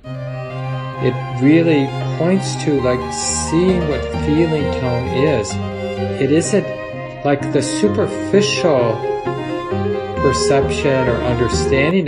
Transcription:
<<
  \new Staff \with { instrumentName = "Violin" } { \time 2/4 \key c \minor \tempo 4 = 132 ees''16 d''16 ees''8 f''16 g''16 ees''8 | aes''8 g''8 f''16 g''16 aes''8 | f''16 ees''16 f''8 g''16 aes''16 g''8 | c'''8 aes''8 g''16 aes''16 bes''8 |
f''16 ees''16 f''8 g''16 aes''16 f''8 | g''16 f''16 g''8 aes''16 c'''16 aes''8 | f''16 ees''16 f''8 g''16 d''8. | c''4 r4 |
r4 ees''4 | c''4 aes''4 | f''4 ees''4 | c''4 ees''4 |
f''4 c''4 | }
  \new Staff \with { instrumentName = "Violin" } { \time 2/4 \key c \minor r8 g'4 g'8 | f'8 f'4 f'8 | r8 g'4 g'8 | g'8 g'4 g'8 |
bes'8 bes'8 bes'8 bes'8 | c''8 c''8 c''8 c''8 | c''8 c''8 b'8 b'8 | ees'8 ees'8 f'16 ees'16 f'8 |
r8 c''8 r8 c''8 | r8 c''8 r8 c''8 | r8 c''8 r8 c''8 | r8 c''8 r8 c''8 |
r8 bes'8 r8 bes'8 | }
  \new Staff \with { instrumentName = "Viola" } { \time 2/4 \key c \minor r4 c''4~ | c''4 aes'4 | f'4 ees'4 | g'4 c''4 |
d''4 bes'4~ | bes'4 aes'4 | g'2 | ees''4. r8 |
ees'16 d'16 ees'8 f'16 g'16 ees'8 | aes'8 g'8 f'16 g'16 aes'8 | f'16 ees'16 f'8 g'16 aes'16 g'8 | c''8 aes'8 g'16 aes'16 bes'8 |
f'16 ees'16 f'8 g'16 aes'16 f'8 | }
  \new Staff \with { instrumentName = "Cello" } { \clef bass \time 2/4 \key c \minor c4 c4 | c4 c4 | c4 c4 | ees,4 ees,4 |
d,4 ees,4 | e,4 f,4 | g,4 g,4 | c4 c4 |
c4 g,4 | c4 c4 | c4 g,4 | ees,4 ees,4 |
d,4 ees,4 | }
>>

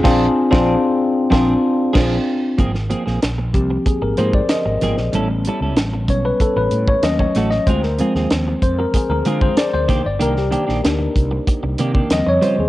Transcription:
<<
  \new Staff \with { instrumentName = "Tine electric piano" } { \time 4/4 \key aes \lydian \tempo 4 = 95 <c' d' f' aes'>8 r16 <c' d' f'>8 r8. <c' d' f'>8 r4. | r4. g'8 aes'16 bes'16 c''16 d''16 ees''4 | r4. cis''16 b'16 a'16 b'8 cis''16 dis''16 cis''8 dis''16 | c''16 bes'8 r8. c''16 bes'16 aes'16 bes'8 c''16 d''16 c''8 d''16 |
bes'16 g'8 r2 r16 ees''16 des''16 c''16 aes'16 | }
  \new Staff \with { instrumentName = "Tine electric piano" } { \time 4/4 \key aes \lydian r1 | r4. <f bes c'>4. r4 | <g b cis'>4. <g b cis'>8 r4 <fis a cis'>4 | r8 <f aes c'>4. r2 |
r4 <bes d' ees'>8 r4. <des f g c'>8 r8 | }
  \new Staff \with { instrumentName = "Clean electric guitar" } { \time 4/4 \key aes \lydian <f c' d' aes'>8 r16 <f c' d' aes'>8 r8. <f c' d' aes'>8 r8 <f c' d' aes'>8 r8 | <f bes c' aes'>16 r16 <f bes c' aes'>16 <f bes c' aes'>16 r4. <f bes c' aes'>16 r8. <f bes c' aes'>16 r16 | <g cis' e' a'>16 r16 <g cis' e' a'>16 <g cis' e' a'>16 r2 r8 <a cis' fis' a'>16 r16 | <aes c' f' aes'>16 r16 <aes c' f' aes'>16 <aes c' f' aes'>16 r4. <aes c' f' aes'>16 <aes c' f' aes'>16 r8 <ees bes d' g'>16 r16 |
<ees bes d' g'>16 r16 <ees bes d' g'>16 <ees bes d' g'>16 r4. <ees bes d' g'>16 <ees bes d' g'>16 r8 <g des' f' c''>16 r16 | }
  \new Staff \with { instrumentName = "Fretless electric bass" } { \clef bass \time 4/4 \key aes \lydian bes,,8 r16 bes,,8 r8. bes,,8 r8 bes,,8 r8 | aes,,8. bes,,16 bes,,8 c,8 r16 aes,,16 aes,8 r16 aes,,16 aes,,16 bes,,16 | a,,8. cis,16 a,,8 b,,8 r16 a,,16 a,8 dis,8 a,,8 | d,8. ees,16 ees,8 f,8 r16 d,16 d8 r16 d,16 c,16 g,,16 |
c,8. bes,,16 d,8 c,8 r16 c,16 c8 ees,16 f,16 r16 ees,16 | }
  \new DrumStaff \with { instrumentName = "Drums" } \drummode { \time 4/4 <cymc bd sn>8. <bd sn>16 r4 <bd sn>4 <cymc bd sn>4 | <hh bd>16 sn16 hh16 sn16 <hh sn>8 <hh bd>8 <hh bd>8 hh16 bd16 <hh sn>8 <hh sn>16 sn16 | hh8 hh8 <hh sn>8 <hh bd>8 <hh bd>8 hh16 bd16 <hh sn>16 bd16 <hh sn>16 sn16 | <hh bd>16 sn16 hh16 sn16 <hh sn>8 <hh bd>8 <hh bd>8 hh16 bd16 <hh sn>8 <hh bd sn>8 |
hh16 sn16 hh16 sn16 <hh sn>8 <hh bd>8 <hh bd>8 hh16 bd16 <hh sn>8 hh8 | }
>>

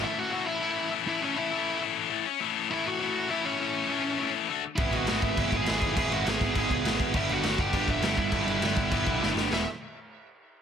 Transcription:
<<
  \new Staff \with { instrumentName = "Lead electric guitar" } { \time 4/4 \key a \lydian \tempo 4 = 203 <e' e''>8 <fis' fis''>8 <fis' fis''>8 <e' e''>4. r8 <e' e''>8 | <cis' cis''>8 <e' e''>4. r2 | r4 <e' e''>8 <fis' fis''>4. <e' e''>8 <cis' cis''>8~ | <cis' cis''>2~ <cis' cis''>8 r4. |
<e' e''>8 <fis' fis''>4 <e' e''>8~ \tuplet 3/2 { <e' e''>4 <gis' gis''>8~ } <gis' gis''>4 | <gis' gis''>8 <fis' fis''>8 <gis' gis''>4 <gis' gis''>4. r8 | <e' e''>8 <fis' fis''>4 <g' g''>4 <e' e''>4 <e' e''>8~ | <e' e''>2.~ <e' e''>8 r8 |
e''8 r2. r8 | }
  \new Staff \with { instrumentName = "Distorted electric guitar" } { \time 4/4 \key a \lydian <a, e a cis' e' a'>4 <a, e a cis' e' a'>4 <a, e a cis' e' a'>4 <a, e a cis' e' a'>4 | <a, e a cis' e' a'>4 <a, e a cis' e' a'>4 <a, e a cis' e' a'>4 <a, e a cis' e' a'>8 r8 | <a, e a cis' e' a'>4 <a, e a cis' e' a'>4 <a, e a cis' e' a'>4 <a, e a cis' e' a'>4 | <a, e a cis' e' a'>4 <a, e a cis' e' a'>4 <a, e a cis' e' a'>4 <d a d' a'>8 r8 |
<gis b e' gis'>4 <gis b e' gis'>4 <gis b e' gis'>4 <gis b e' gis'>4 | <gis b e' gis'>4 <gis b e' gis'>4 <gis b e' gis'>4 <gis b e' gis'>4 | <g b d' g'>4 <g b d' g'>4 <g b d' g'>4 <g b d' g'>4 | <g b d' g'>4 <g b d' g'>4 <g b d' g'>4 <g b d' g'>4 |
<e gis b e' gis'>8 r2. r8 | }
  \new Staff \with { instrumentName = "Overdriven electric guitar" } { \clef bass \time 4/4 \key a \lydian r1 | r1 | r1 | r1 |
<e, b, e>4 <e, b, e>4 <e, b, e>4 <e, b, e>4 | <e, b, e>4 <e, b, e>4 <e, b, e>4 <e, b, e>4 | <g, d g>4 <g, d g>4 <g, d g>4 <g, d g>4 | <g, d g>4 <g, d g>4 <g, d g>4 <g, d g>4 |
<e, b, e>8 r2. r8 | }
  \new Staff \with { instrumentName = "Picked electric bass" } { \clef bass \time 4/4 \key a \lydian r1 | r1 | r1 | r1 |
gis,,8 gis,,8 gis,,8 gis,,8 gis,,8 gis,,8 gis,,8 gis,,8 | gis,,8 gis,,8 gis,,8 gis,,8 gis,,8 cis,8 gis,,8 gis,,8 | g,,8 g,,8 g,,8 g,,8 g,,8 g,,8 g,,8 g,,8 | g,,8 g,,8 g,,8 g,,8 g,,8 b,,8 g,,8 g,,8 |
e,,8 r2. r8 | }
  \new DrumStaff \with { instrumentName = "Drums" } \drummode { \time 4/4 r4 r4 r4 r4 | r4 r4 r4 r4 | r4 r4 r4 r4 | r4 r4 r4 r4 |
<cymc bd>8 cymc8 <cymc sn>8 <cymc bd>8 <cymc bd>8 <cymc bd>8 <cymc sn>8 <cymc bd>8 | <cymc bd>8 cymc8 <cymc sn>8 <cymc bd>8 <cymc bd>8 <cymc bd>8 <cymc sn>8 <cymc bd>8 | <cymc bd>8 cymc8 <cymc sn>8 <cymc bd>8 <cymc bd>8 <cymc bd>8 <cymc sn>8 <cymc bd>8 | <cymc bd>8 cymc8 <cymc sn>8 <cymc bd>8 <cymc bd>8 <cymc bd>8 sn8 sn8 |
sn4 r4 r4 r4 | }
>>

